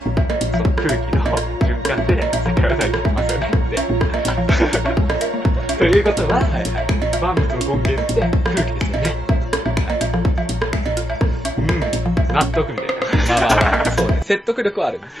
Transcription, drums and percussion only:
0.17 kick loud
0.17 low woodblock soft
0.30 cross-stick soft
0.30 cowbell medium
0.41 closed hi-hat medium
0.54 low woodblock soft
0.65 kick loud
0.78 cross-stick medium
0.89 closed hi-hat medium
0.89 low woodblock soft
1.13 kick loud
1.26 cowbell medium
1.26 low woodblock soft
1.37 cross-stick soft
1.37 closed hi-hat loud
1.61 kick loud
1.61 low woodblock soft
1.85 cross-stick medium
1.85 closed hi-hat loud
1.98 low woodblock soft
2.09 kick loud
2.22 cowbell medium
2.33 closed hi-hat medium
2.33 low woodblock soft
2.46 cross-stick soft
2.57 kick loud
2.70 low woodblock soft
2.81 closed hi-hat medium
2.94 cross-stick medium
3.05 kick loud
3.05 low woodblock soft
3.18 cowbell medium
3.29 closed hi-hat loud
3.42 low woodblock soft
3.53 kick loud
3.53 cross-stick soft
3.77 closed hi-hat medium
3.77 low woodblock soft
4.01 kick loud
4.01 cross-stick medium
4.14 cowbell medium
4.14 low woodblock soft
4.25 closed hi-hat loud
4.49 kick loud
4.49 low woodblock soft
4.62 cross-stick soft
4.73 closed hi-hat medium
4.86 low woodblock soft
4.97 kick loud
5.10 cross-stick medium
5.10 cowbell medium
5.21 closed hi-hat medium
5.21 low woodblock soft
5.45 kick loud
5.69 closed hi-hat medium
5.69 low woodblock soft
5.82 cross-stick soft
5.93 finger snap medium
5.93 kick loud
6.06 cowbell medium
6.06 low woodblock soft
6.17 closed hi-hat medium
6.30 cross-stick medium
6.41 kick loud
6.41 low woodblock soft
6.65 closed hi-hat medium
6.78 low woodblock soft
6.89 finger snap medium
6.89 kick loud
6.89 cross-stick soft
7.02 cowbell medium
7.13 closed hi-hat medium
7.13 low woodblock soft
7.37 kick loud
7.37 cross-stick medium
7.50 low woodblock soft
7.61 closed hi-hat medium
7.85 finger snap medium
7.85 kick loud
7.85 low woodblock soft
7.98 cross-stick soft
7.98 cowbell medium
8.09 closed hi-hat medium
8.22 low woodblock soft
8.33 kick loud
8.46 cross-stick medium
8.57 closed hi-hat medium
8.57 low woodblock soft
8.81 finger snap medium
8.81 kick loud
8.94 cowbell medium
8.94 low woodblock soft
9.05 cross-stick soft
9.05 closed hi-hat medium
9.29 kick loud
9.29 low woodblock soft
9.53 cross-stick medium
9.53 closed hi-hat medium
9.66 low woodblock soft
9.77 finger snap medium
9.77 kick loud
9.90 cowbell medium
10.01 closed hi-hat medium
10.01 low woodblock soft
10.14 cross-stick soft
10.25 kick loud
10.38 low woodblock soft
10.49 closed hi-hat medium
10.62 cross-stick medium
10.73 finger snap medium
10.73 kick loud
10.73 low woodblock soft
10.86 cowbell medium
10.97 closed hi-hat medium
11.10 low woodblock soft
11.21 kick loud
11.21 cross-stick soft
11.45 closed hi-hat medium
11.45 low woodblock soft
11.69 finger snap loud
11.69 kick loud
11.69 cross-stick medium
11.82 cowbell medium
11.82 low woodblock soft
11.93 closed hi-hat medium
12.17 kick loud
12.17 low woodblock soft
12.30 cross-stick soft
12.41 closed hi-hat medium
12.54 low woodblock soft
12.78 cross-stick medium
12.89 cross-stick medium
13.02 cross-stick medium
13.13 kick loud
13.26 shaker soft
13.37 closed hi-hat medium
13.37 low woodblock soft
13.50 cross-stick soft
13.50 shaker medium
13.61 finger snap loud
13.61 kick loud
13.74 cowbell medium
13.74 low woodblock soft
13.85 closed hi-hat medium
13.98 cross-stick medium
13.98 shaker medium
14.09 kick loud
14.09 low woodblock soft

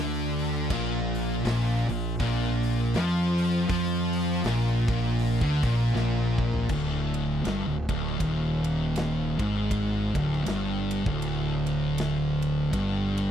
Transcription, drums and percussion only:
0.39 open hi-hat medium
0.70 kick loud
0.70 crash loud
1.15 open hi-hat medium
1.45 snare loud
1.45 open hi-hat medium
1.89 open hi-hat medium
2.20 kick loud
2.20 open hi-hat medium
2.63 open hi-hat medium
2.94 snare loud
2.94 open hi-hat medium
3.38 open hi-hat medium
3.69 kick loud
3.69 open hi-hat medium
4.13 open hi-hat medium
4.44 snare loud
4.44 open hi-hat medium
4.88 kick loud
4.88 open hi-hat medium
5.19 open hi-hat medium
5.41 kick loud
5.63 kick loud
5.63 open hi-hat medium
5.96 snare medium
6.38 kick medium
6.53 floor tom medium
6.69 kick loud
6.69 crash medium
7.14 ride medium
7.45 snare loud
7.45 ride medium
7.89 kick loud
7.89 ride medium
8.20 kick loud
8.20 ride medium
8.64 ride medium
8.96 snare loud
8.96 ride medium
9.39 kick loud
9.39 ride medium
9.71 kick loud
9.71 ride medium
10.15 kick loud
10.15 ride medium
10.33 snare soft
10.46 snare loud
10.46 ride loud
10.91 ride medium
11.06 kick loud
11.22 ride medium
11.67 ride medium
11.98 snare loud
11.98 ride medium
12.42 ride medium
12.73 kick medium
12.73 ride medium
13.17 ride medium

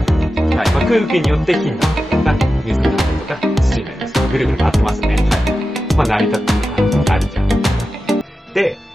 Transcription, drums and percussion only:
0.08 kick loud
0.66 kick loud
0.66 snare medium
0.66 clap loud
1.24 kick loud
1.83 kick loud
1.83 snare medium
1.83 clap loud
2.41 kick loud
2.99 kick loud
2.99 snare medium
2.99 clap loud
3.57 kick loud
4.16 kick loud
4.16 snare medium
4.16 clap loud
4.74 kick loud
4.74 closed hi-hat medium
4.88 closed hi-hat medium
5.18 closed hi-hat medium
5.32 kick loud
5.32 snare medium
5.32 clap loud
5.32 closed hi-hat medium
5.47 closed hi-hat medium
5.76 closed hi-hat medium
5.90 kick loud
5.90 closed hi-hat medium
6.05 closed hi-hat medium
6.34 closed hi-hat medium
6.49 kick loud
6.49 snare medium
6.49 clap loud
6.49 closed hi-hat medium
6.63 closed hi-hat medium
6.92 closed hi-hat medium
7.07 kick loud
7.07 closed hi-hat medium
7.21 closed hi-hat soft
7.51 closed hi-hat medium
7.65 kick loud
7.65 snare medium
7.65 clap loud
7.65 closed hi-hat medium
7.80 closed hi-hat medium
8.09 closed hi-hat medium

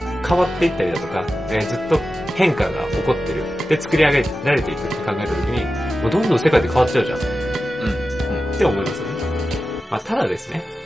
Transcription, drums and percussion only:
0.29 kick loud
0.29 crash medium
0.62 closed hi-hat soft
0.95 cross-stick loud
0.95 closed hi-hat medium
1.28 kick medium
1.28 closed hi-hat medium
1.49 closed hi-hat soft
1.60 closed hi-hat medium
1.94 kick medium
1.94 closed hi-hat medium
2.14 closed hi-hat soft
2.27 cross-stick loud
2.27 closed hi-hat medium
2.60 kick medium
2.60 closed hi-hat medium
2.93 kick loud
2.93 closed hi-hat medium
3.26 closed hi-hat soft
3.59 cross-stick loud
3.59 closed hi-hat medium
3.92 closed hi-hat medium
4.12 closed hi-hat soft
4.24 kick medium
4.24 closed hi-hat medium
4.57 kick medium
4.57 closed hi-hat medium
4.77 closed hi-hat soft
4.90 cross-stick loud
4.90 closed hi-hat medium
5.25 open hi-hat soft
5.43 kick medium
5.57 kick loud
5.57 closed hi-hat medium
5.90 closed hi-hat medium
6.23 cross-stick loud
6.23 closed hi-hat medium
6.56 kick medium
6.56 closed hi-hat medium
6.76 closed hi-hat soft
6.88 closed hi-hat medium
7.20 kick medium
7.20 closed hi-hat medium
7.41 closed hi-hat soft
7.54 cross-stick loud
7.54 closed hi-hat medium
7.87 kick loud
7.87 closed hi-hat medium
8.19 kick loud
8.19 closed hi-hat medium
8.53 closed hi-hat medium
8.86 cross-stick loud
8.86 closed hi-hat medium
9.19 closed hi-hat medium
9.39 closed hi-hat soft
9.51 kick medium
9.51 closed hi-hat medium

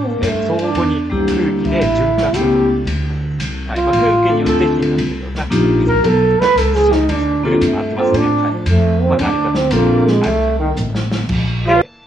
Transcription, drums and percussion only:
0.23 hi-hat pedal soft
0.23 ride medium
0.59 ride soft
0.75 ride medium
1.12 kick soft
1.28 hi-hat pedal medium
1.28 ride medium
1.65 kick soft
1.65 ride soft
1.81 ride medium
2.17 snare soft
2.34 hi-hat pedal medium
2.34 ride medium
2.87 ride medium
3.40 hi-hat pedal medium
3.40 ride medium
3.76 ride soft
3.93 ride medium
4.46 hi-hat pedal medium
4.46 ride medium
4.82 ride soft
4.98 ride medium
5.35 snare soft
5.52 hi-hat pedal medium
5.52 ride medium
5.88 kick medium
5.88 ride soft
6.04 ride medium
6.42 snare medium
6.42 ride soft
6.58 hi-hat pedal medium
6.58 ride medium
6.75 snare soft
6.92 snare soft
7.09 ride medium
7.62 hi-hat pedal medium
7.62 ride medium
8.14 ride medium
8.66 hi-hat pedal medium
8.66 ride medium
9.19 ride medium
9.55 snare medium
9.71 hi-hat pedal medium
9.71 ride medium
10.07 snare soft
10.23 ride medium
10.77 hi-hat pedal medium
10.95 snare medium
11.12 snare medium
11.29 kick medium
11.29 crash medium

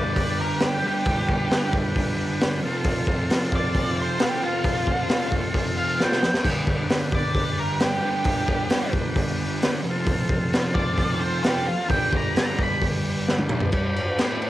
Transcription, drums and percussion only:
0.16 kick medium
0.16 open hi-hat medium
0.60 snare loud
0.60 open hi-hat medium
1.05 kick loud
1.05 open hi-hat medium
1.29 kick medium
1.51 snare loud
1.51 open hi-hat medium
1.73 kick loud
1.96 kick medium
1.96 open hi-hat medium
2.41 snare loud
2.41 open hi-hat medium
2.84 kick loud
2.84 open hi-hat medium
3.07 kick loud
3.30 snare loud
3.30 open hi-hat medium
3.52 kick loud
3.75 kick medium
3.75 open hi-hat medium
4.19 snare loud
4.19 open hi-hat medium
4.64 kick loud
4.64 open hi-hat medium
4.87 kick medium
5.09 snare loud
5.09 open hi-hat medium
5.32 kick loud
5.54 kick medium
5.54 open hi-hat medium
6.00 snare medium
6.12 snare medium
6.23 snare loud
6.34 snare loud
6.45 kick loud
6.45 open hi-hat medium
6.45 crash loud
6.67 kick medium
6.90 snare loud
6.90 open hi-hat medium
7.12 kick loud
7.35 kick medium
7.35 open hi-hat medium
7.80 snare loud
7.80 open hi-hat medium
8.24 kick loud
8.24 open hi-hat medium
8.48 kick loud
8.70 snare loud
8.70 open hi-hat medium
8.93 kick loud
9.16 kick medium
9.16 open hi-hat medium
9.62 snare loud
9.62 open hi-hat medium
10.07 kick loud
10.07 open hi-hat medium
10.29 kick loud
10.53 snare loud
10.53 open hi-hat medium
10.75 kick loud
10.98 kick medium
10.98 open hi-hat medium
11.44 snare loud
11.44 open hi-hat medium
11.90 kick loud
11.90 open hi-hat medium
12.13 kick medium
12.36 snare loud
12.36 open hi-hat medium
12.59 kick loud
12.82 kick medium
12.82 open hi-hat medium
13.29 snare medium
13.39 high tom medium
13.49 mid tom medium
13.60 floor tom loud
13.72 kick loud
13.72 crash medium
13.96 crash medium
14.18 snare loud
14.18 crash medium
14.42 crash medium

